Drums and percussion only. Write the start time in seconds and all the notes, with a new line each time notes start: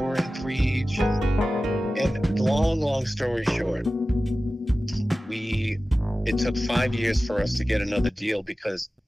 0.15 snare, clap, closed hi-hat
0.56 kick, closed hi-hat
2.05 snare
2.24 snare
2.46 snare
2.62 kick, closed hi-hat
3.01 closed hi-hat
3.44 snare, clap, closed hi-hat
3.84 closed hi-hat
4.09 kick
4.26 closed hi-hat
4.67 kick, closed hi-hat
5.11 snare, clap, closed hi-hat
5.52 closed hi-hat
5.91 kick, closed hi-hat
6.30 closed hi-hat
6.73 snare, clap, closed hi-hat
7.13 kick, closed hi-hat
7.55 closed hi-hat
7.96 closed hi-hat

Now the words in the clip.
were in breach and and long long story short we it took five years for us to get another deal because